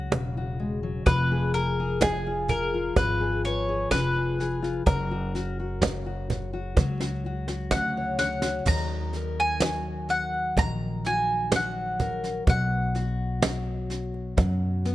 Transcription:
0.00 0.59 F#3 medium
0.00 0.35 F#4 medium
0.00 0.57 G#4 medium
0.11 1.03 E1 medium
0.11 1.01 C#3 medium
0.11 cajon slap medium
0.37 1.02 F#4 soft
0.60 0.83 G#3 medium
0.60 cajon slap soft
0.83 1.07 F#3 medium
1.06 2.93 F1 medium
1.06 2.01 F3 medium
1.06 1.54 B4 medium
1.06 kick medium
1.06 cajon bass medium
1.06 snare soft
1.06 cajon slap soft
1.32 1.56 G#4 medium
1.54 1.79 G#4 medium
1.54 2.03 A#4 medium
1.54 snare soft
1.80 2.51 G#4 soft
2.01 2.96 F3 medium
2.01 2.51 G#4 medium
2.01 kick medium
2.01 cajon bass medium
2.01 snare medium
2.01 cajon slap medium
2.27 2.73 F4 soft
2.48 3.20 G#4 medium
2.48 2.96 A#4 medium
2.48 cajon bass medium
2.48 snare soft
2.74 4.61 F4 medium
2.96 3.88 G#1 medium
2.96 3.91 F3 medium
2.96 3.41 B4 medium
2.96 cajon bass medium
2.96 kick medium
2.96 cajon slap soft
2.96 snare soft
3.21 3.67 G#4 soft
3.44 4.82 B4 medium
3.44 3.91 C#5 medium
3.44 snare soft
3.69 4.15 G#4 medium
3.91 4.83 F1 medium
3.91 4.81 F3 medium
3.91 4.83 B4 medium
3.91 kick medium
3.91 cajon slap medium
3.91 snare medium
4.16 4.39 G#4 medium
4.39 4.82 G#4 medium
4.39 cajon slap soft
4.39 snare soft
4.62 4.81 F4 medium
4.62 snare soft
4.86 6.73 F#1 medium
4.86 6.76 F#3 medium
4.86 5.10 F#4 medium
4.86 7.68 A#4 medium
4.86 kick medium
4.86 cajon bass medium
4.86 cajon slap soft
4.86 snare soft
5.11 5.34 F#4 medium
5.35 5.58 F#4 medium
5.35 snare soft
5.35 cajon slap soft
5.60 6.05 F#4 soft
5.82 6.77 C#3 medium
5.82 kick medium
5.82 cajon bass medium
5.82 snare medium
5.82 cajon slap medium
6.06 6.29 F#4 soft
6.06 cajon slap soft
6.30 6.52 F#4 soft
6.30 cajon bass medium
6.30 snare soft
6.53 7.00 F#4 medium
6.53 cajon slap soft
6.77 7.68 C#2 medium
6.77 9.61 F#3 medium
6.77 kick medium
6.77 cajon bass medium
6.77 cajon slap soft
6.77 snare soft
7.00 7.25 F#4 soft
7.00 snare soft
7.25 7.48 F#4 medium
7.25 cajon slap soft
7.48 8.41 F#4 medium
7.48 snare soft
7.71 8.63 D2 medium
7.71 8.62 C#3 medium
7.71 8.16 F#5 medium
7.71 kick medium
7.71 cajon slap medium
7.71 snare medium
7.97 8.19 C#5 medium
8.19 8.62 C#5 medium
8.19 8.67 F#5 medium
8.19 snare medium
8.19 cajon slap soft
8.42 8.61 F#4 medium
8.42 snare medium
8.65 10.53 D#2 medium
8.65 10.57 D#3 medium
8.65 9.39 A#5 medium
8.65 kick medium
8.65 cajon bass medium
8.65 snare soft
8.65 cajon slap soft
8.65 crash medium
9.13 12.00 A#4 medium
9.13 snare soft
9.40 10.07 G#5 medium
9.60 11.52 F#3 medium
9.60 snare medium
9.60 cajon slap medium
10.09 10.54 F#5 medium
10.09 snare soft
10.09 cajon slap soft
10.34 cajon slap soft
10.57 12.44 A#1 medium
10.57 12.42 D#3 medium
10.57 11.06 A#5 medium
10.57 kick medium
10.57 cajon bass medium
10.57 snare soft
10.57 cajon slap soft
11.05 12.95 F#4 medium
11.05 11.55 G#5 medium
11.05 snare soft
11.52 13.42 F#3 medium
11.52 snare medium
11.52 cajon slap medium
11.56 12.48 F#5 medium
11.99 12.43 A#4 medium
11.99 cajon bass medium
11.99 snare soft
12.24 snare soft
12.47 14.34 B1 medium
12.47 14.95 B2 medium
12.47 14.35 F#5 medium
12.47 kick medium
12.47 cajon bass medium
12.47 snare soft
12.47 cajon slap soft
12.95 14.95 F#4 medium
12.95 snare soft
12.95 cajon slap soft
13.42 14.37 F#3 medium
13.42 cajon slap medium
13.42 snare medium
13.90 snare soft
13.90 cajon slap soft
14.14 cajon slap soft
14.37 14.95 F#2 medium
14.37 14.95 F#3 medium
14.37 kick medium
14.37 cajon bass medium
14.37 cajon slap soft
14.37 snare soft
14.85 14.95 B3 medium
14.85 snare soft

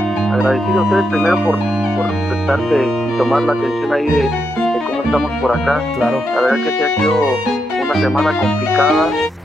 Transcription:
0.00 0.39 D#4 soft
0.00 0.39 F4 soft
0.16 0.58 G#2 medium
0.16 0.24 G#5 medium
0.40 0.87 D#4 soft
0.40 0.88 F4 soft
0.40 0.48 A#5 medium
0.64 1.06 G#2 soft
0.64 1.11 B5 medium
0.88 1.12 D#4 soft
0.88 1.10 F4 soft
1.11 2.10 G#2 soft
1.11 1.57 D4 soft
1.11 1.56 F4 soft
1.11 1.27 D#6 medium
1.26 1.38 D6 medium
1.37 1.62 A#5 medium
1.59 2.08 D4 soft
1.59 2.10 F4 soft
1.59 1.87 G#5 medium
1.86 1.97 F#5 medium
1.98 2.10 F5 medium
2.08 2.59 F#2 soft
2.08 2.60 D#4 soft
2.08 2.58 A#4 soft
2.08 2.48 G#5 medium
2.47 2.57 F#5 soft
2.57 3.87 A#2 soft
2.57 3.08 F4 soft
2.57 3.08 A#4 soft
2.57 3.10 D#5 medium
3.08 3.86 F4 soft
3.08 3.32 A#4 soft
3.08 3.83 D5 soft
3.34 3.42 B4 soft
3.59 3.86 A#4 soft
3.84 4.07 G#4 soft
4.08 4.46 D#2 medium
4.08 4.22 A#4 medium
4.08 4.19 A#5 medium
4.20 4.31 G#4 medium
4.20 4.34 G#5 medium
4.31 4.39 F#4 soft
4.31 4.56 F#5 medium
4.56 4.93 A#3 soft
4.56 4.82 F4 medium
4.56 4.64 F5 medium
4.80 4.91 D#4 medium
4.80 4.95 D#5 medium
4.92 4.97 C#4 medium
4.92 5.06 C#5 medium
5.04 5.43 D2 soft
5.04 5.41 A#3 medium
5.04 5.28 D4 soft
5.04 5.29 D5 medium
5.29 5.40 A#3 medium
5.29 5.43 A#4 medium
5.40 5.45 B3 soft
5.40 5.55 B4 medium
5.52 5.91 D#2 medium
5.52 5.77 A#3 medium
5.52 5.77 A#4 medium
5.76 6.02 C#4 soft
5.76 6.03 C#5 medium
6.01 6.38 A#3 soft
6.01 6.25 D#4 soft
6.01 6.28 D#5 medium
6.25 6.49 F4 medium
6.25 6.49 F5 medium
6.49 6.86 A#3 medium
6.49 6.97 F#4 medium
6.49 7.01 F#5 medium
6.97 7.36 G#2 medium
6.97 7.09 C#5 medium
6.97 7.12 C#6 medium
7.10 7.22 B4 soft
7.10 7.24 B5 medium
7.22 7.47 A#4 medium
7.22 7.45 A#5 medium
7.46 7.82 B3 medium
7.46 7.55 G#4 medium
7.46 7.54 G#5 medium
7.70 7.83 F#4 medium
7.70 7.75 F#5 medium
7.82 7.93 F4 medium
7.82 7.93 F5 medium
7.94 8.32 G2 medium
7.94 8.30 D#4 medium
7.94 8.02 G4 medium
7.94 8.02 G5 medium
8.18 8.32 D#4 medium
8.18 8.23 D#5 medium
8.30 8.42 F4 medium
8.30 8.44 F5 medium
8.42 8.79 G#2 medium
8.42 8.51 D#4 medium
8.42 8.68 D#5 medium
8.66 8.92 F#4 medium
8.66 8.91 F#5 medium
8.89 9.25 D#4 medium
8.89 9.14 G#4 medium
8.89 9.13 G#5 medium
9.14 9.30 A#4 medium
9.14 9.30 A#5 medium

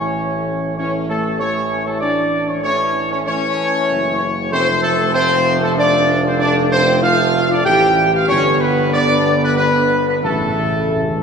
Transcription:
0.00 3.58 A1 medium
0.00 0.74 E3 medium
0.00 0.74 A3 medium
0.00 0.74 C#4 loud
0.00 0.74 C#5 loud
0.77 1.36 E3 medium
0.77 1.36 A3 medium
0.77 1.07 C#4 loud
0.77 0.91 C#5 loud
1.08 1.38 A3 medium
1.08 1.37 A4 loud
1.40 2.61 E3 medium
1.40 2.60 A3 medium
1.40 1.87 C#4 medium
1.40 1.83 C#5 loud
1.85 2.00 A3 medium
1.85 2.00 A4 loud
2.00 2.44 D4 loud
2.00 2.45 D5 loud
2.48 2.62 C#4 medium
2.48 2.61 C#5 medium
2.63 3.22 E3 medium
2.63 3.23 A3 medium
2.63 2.97 C#4 loud
2.63 3.07 C#5 loud
3.11 3.18 C#4 loud
3.11 3.18 C#5 loud
3.25 4.32 E3 medium
3.25 4.32 A3 loud
3.25 4.47 C#4 loud
3.25 4.47 C#5 loud
3.90 4.53 F#1 medium
4.49 7.65 F1 loud
4.49 5.09 F3 medium
4.49 5.09 A3 medium
4.49 4.66 C4 loud
4.49 4.81 C5 loud
4.83 5.12 A3 loud
4.83 5.12 A4 loud
5.13 6.99 F3 loud
5.13 6.99 A3 loud
5.13 5.57 C4 loud
5.13 5.58 C5 loud
5.60 5.77 A3 loud
5.60 5.70 A4 loud
5.77 6.24 D4 loud
5.77 6.21 D5 loud
6.24 6.39 C4 medium
6.24 6.41 C5 loud
6.39 6.69 D4 loud
6.39 6.54 D5 loud
6.72 7.03 C4 loud
6.72 7.01 C5 loud
7.02 7.61 F3 loud
7.02 8.25 A3 loud
7.02 7.49 F4 loud
7.02 7.47 F5 loud
7.50 7.57 D4 loud
7.50 7.67 D5 loud
7.64 8.30 A1 loud
7.64 8.25 E3 medium
7.64 8.09 G4 loud
7.64 8.10 G5 loud
8.14 8.28 F4 medium
8.14 8.30 F5 loud
8.28 10.23 G1 loud
8.28 8.90 D3 loud
8.28 8.90 B3 medium
8.28 8.42 C#4 loud
8.28 8.59 C#5 loud
8.61 8.92 B3 loud
8.61 8.93 B4 loud
8.93 9.54 D3 loud
8.93 9.54 B3 loud
8.93 9.41 D4 loud
8.93 9.38 D5 loud
9.39 9.56 B3 medium
9.44 9.56 B4 loud
9.57 10.20 D3 medium
9.57 10.04 B3 medium
9.57 10.20 B3 medium
9.57 10.03 B4 loud
10.07 10.15 B3 medium
10.07 10.15 B4 loud
10.22 11.22 A1 loud
10.22 10.32 A2 soft
10.22 11.22 C#3 medium
10.22 11.22 A3 loud
10.22 11.22 A3 medium
10.22 11.22 A4 loud
10.33 10.40 A2 soft
10.41 10.48 A2 medium
10.49 10.56 A2 soft
10.58 10.63 A2 medium
10.65 10.71 A2 medium
10.72 10.78 A2 medium
10.80 10.86 A2 medium
10.88 10.94 A2 medium
10.96 11.02 A2 medium
11.03 11.09 A2 medium
11.10 11.17 A2 medium
11.18 11.22 A2 medium

